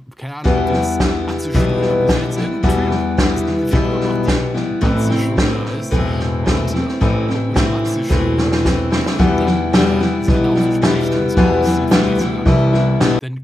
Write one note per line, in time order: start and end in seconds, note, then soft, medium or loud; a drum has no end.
0.44 0.72 E2 medium
0.44 1.32 E2 medium
0.44 0.72 B2 medium
0.44 0.72 E3 medium
0.44 0.72 G3 medium
0.44 0.71 B3 medium
0.44 0.70 E4 medium
0.44 kick medium
0.44 snare soft
0.71 0.98 E3 soft
0.71 0.99 G3 soft
0.71 1.00 B3 soft
0.71 0.99 E4 soft
0.71 snare soft
1.00 1.54 E3 soft
1.00 1.54 G3 medium
1.00 1.54 B3 medium
1.00 1.54 E4 medium
1.00 kick medium
1.00 snare loud
1.00 hi-hat pedal medium
1.27 snare soft
1.54 2.42 B1 medium
1.54 2.09 E2 medium
1.54 2.09 B2 medium
1.54 2.08 E3 medium
1.54 2.08 G3 medium
1.54 2.09 B3 medium
1.54 2.10 E4 medium
1.54 kick medium
1.54 snare soft
1.82 snare soft
2.08 2.36 E3 medium
2.08 2.36 G3 medium
2.08 2.36 B3 medium
2.08 2.35 E4 medium
2.08 kick medium
2.08 snare medium
2.08 hi-hat pedal medium
2.36 2.62 E3 soft
2.36 2.62 G3 soft
2.36 2.62 B3 soft
2.36 2.63 E4 soft
2.36 snare soft
2.63 2.90 E2 medium
2.63 3.51 E2 medium
2.63 2.91 B2 medium
2.63 2.91 E3 medium
2.63 2.90 G3 medium
2.63 2.90 B3 medium
2.63 2.89 E4 medium
2.63 kick medium
2.63 snare soft
2.90 3.16 E3 soft
2.90 3.16 G3 soft
2.90 3.17 B3 soft
2.90 3.17 E4 soft
2.90 snare soft
3.17 3.72 E3 medium
3.17 3.71 G3 medium
3.17 3.71 B3 medium
3.17 3.72 E4 medium
3.17 kick medium
3.17 snare medium
3.17 hi-hat pedal medium
3.46 snare soft
3.71 4.60 B1 medium
3.71 4.27 E2 medium
3.71 4.27 B2 medium
3.71 4.26 E3 medium
3.71 4.26 G3 medium
3.71 4.26 B3 medium
3.71 4.28 E4 medium
3.71 kick medium
3.71 snare soft
4.00 snare soft
4.27 4.54 E3 medium
4.27 4.54 G3 medium
4.27 4.53 B3 medium
4.27 4.53 E4 medium
4.27 kick medium
4.27 snare medium
4.27 hi-hat pedal medium
4.54 4.80 E3 soft
4.54 4.81 G3 soft
4.54 4.82 B3 soft
4.54 4.81 E4 soft
4.54 snare soft
4.81 5.70 A1 medium
4.81 5.09 A2 medium
4.81 5.09 E3 medium
4.81 5.09 A3 medium
4.81 5.09 C4 medium
4.81 5.08 E4 medium
4.81 kick medium
4.81 snare soft
5.09 5.36 A3 soft
5.09 5.37 C4 soft
5.09 5.37 E4 soft
5.09 snare soft
5.36 5.91 E3 soft
5.36 5.90 A3 medium
5.36 5.91 C4 medium
5.36 5.92 E4 medium
5.36 kick medium
5.36 snare loud
5.36 hi-hat pedal medium
5.65 snare soft
5.91 6.79 E1 medium
5.91 6.46 A2 medium
5.91 6.45 E3 medium
5.91 6.45 A3 medium
5.91 6.45 C4 medium
5.91 6.47 E4 medium
5.91 kick medium
5.91 snare soft
6.20 snare soft
6.46 6.73 E3 medium
6.46 6.73 A3 medium
6.46 6.73 C4 medium
6.46 6.72 E4 medium
6.46 kick medium
6.46 snare medium
6.46 hi-hat pedal medium
6.73 7.00 A3 soft
6.73 7.00 C4 soft
6.73 7.01 E4 soft
6.73 snare soft
6.88 snare soft
7.01 7.88 A1 medium
7.01 7.28 A2 medium
7.01 7.28 E3 medium
7.01 7.28 A3 medium
7.01 7.27 C4 medium
7.01 7.27 E4 medium
7.01 kick medium
7.01 snare soft
7.28 7.54 A3 soft
7.28 7.54 C4 soft
7.28 7.55 E4 soft
7.28 snare soft
7.54 8.08 E3 medium
7.54 8.08 A3 medium
7.54 8.09 C4 medium
7.54 8.09 E4 medium
7.54 kick medium
7.54 snare medium
7.54 hi-hat pedal medium
7.84 snare soft
8.09 8.97 E1 medium
8.09 8.64 A2 medium
8.09 8.62 E3 medium
8.09 8.63 A3 medium
8.09 8.64 C4 medium
8.09 8.64 E4 medium
8.09 kick medium
8.09 snare soft
8.38 snare medium
8.52 snare medium
8.64 8.91 E3 medium
8.64 8.91 A3 medium
8.64 8.90 C4 medium
8.64 8.89 E4 medium
8.64 kick medium
8.64 snare medium
8.64 hi-hat pedal medium
8.90 9.19 A3 soft
8.90 9.19 C4 soft
8.90 9.18 E4 soft
8.90 snare medium
9.06 snare medium
9.19 9.46 E2 medium
9.19 10.06 E2 medium
9.19 9.46 B2 medium
9.19 9.46 E3 medium
9.19 9.46 G3 medium
9.19 9.46 B3 medium
9.19 9.45 E4 medium
9.19 kick medium
9.19 snare soft
9.47 9.73 E3 soft
9.47 9.73 G3 soft
9.47 9.73 B3 soft
9.47 9.74 E4 medium
9.47 snare soft
9.73 10.01 E2 medium
9.73 10.01 B2 medium
9.73 10.01 E3 medium
9.73 10.00 G3 medium
9.73 10.00 B3 medium
9.73 9.99 E4 medium
9.73 snare loud
9.73 hi-hat pedal medium
10.00 10.26 E3 soft
10.00 10.27 G3 soft
10.00 10.28 B3 medium
10.00 10.28 E4 medium
10.00 snare soft
10.28 11.15 B1 medium
10.28 10.55 E3 medium
10.28 10.55 G3 medium
10.28 10.55 B3 medium
10.28 10.54 E4 medium
10.28 kick medium
10.28 snare soft
10.55 10.81 E3 soft
10.55 10.81 G3 soft
10.55 10.81 B3 soft
10.55 10.82 E4 soft
10.55 snare soft
10.82 11.35 E2 medium
10.82 11.36 B2 medium
10.82 11.37 E3 medium
10.82 11.36 G3 medium
10.82 11.37 B3 medium
10.82 11.38 E4 medium
10.82 snare loud
10.82 hi-hat pedal medium
11.10 snare soft
11.37 11.64 E2 medium
11.37 11.80 E2 medium
11.37 11.64 B2 medium
11.37 11.64 E3 medium
11.37 11.64 G3 medium
11.37 11.64 B3 medium
11.37 11.63 E4 medium
11.37 kick medium
11.37 snare soft
11.64 11.90 E3 soft
11.64 11.90 G3 soft
11.64 11.91 B3 soft
11.64 11.91 E4 soft
11.64 snare soft
11.91 12.38 D2 medium
11.91 12.18 E2 medium
11.91 12.19 B2 medium
11.91 12.19 E3 medium
11.91 12.19 G3 medium
11.91 12.19 B3 medium
11.91 12.18 E4 medium
11.91 snare loud
11.91 hi-hat pedal medium
12.19 12.44 E3 soft
12.19 12.45 G3 soft
12.19 12.46 B3 soft
12.19 12.46 E4 soft
12.19 snare soft
12.45 12.92 C2 medium
12.45 12.73 E3 medium
12.45 12.73 G3 medium
12.45 12.73 B3 medium
12.45 12.72 E4 medium
12.45 kick medium
12.45 snare soft
12.73 13.00 E3 soft
12.73 13.00 G3 soft
12.73 13.01 B3 soft
12.73 13.00 E4 medium
12.73 snare soft
13.01 13.19 B1 medium
13.01 13.19 E2 medium
13.01 13.19 B2 medium
13.01 13.19 E3 medium
13.01 13.19 G3 medium
13.01 13.19 B3 medium
13.01 13.19 E4 medium
13.01 snare medium
13.01 hi-hat pedal medium